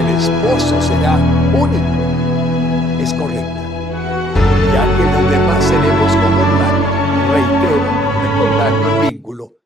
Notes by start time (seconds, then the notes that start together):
Already playing: E1 E2 E3 B4 E5 G#5
0.02 E4 G#4
0.44 B2 D4 E4
0.86 C#4 B4
1.30 G#4
1.73 E3 B3 B4 E5 G#5
2.18 B4
2.62 G#4
3.06 E4
3.50 B4
3.92 F#4 G#4 F#5
4.35 F#1 F#2 A3 A4 C#5 A5, concert bass drum, crash
4.57 C#3
4.77 F#3 F#4 F#5
5.19 A4
5.60 C#3 E4 C#5 E5 C#6
5.80 A5
6.21 A4
6.40 D4 D5
6.81 F#2 A3 C#4 C#5 A5
7.03 C#3
7.63 B3 A4 B4
8.03 G#1 G#2 C#4 A4 C#5 B5
8.63 A4
8.82 E4 E5
9.03 A3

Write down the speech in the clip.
el esposo será único es correcta, ya que los demás seremos como hermanos, reitero, recordando el vínculo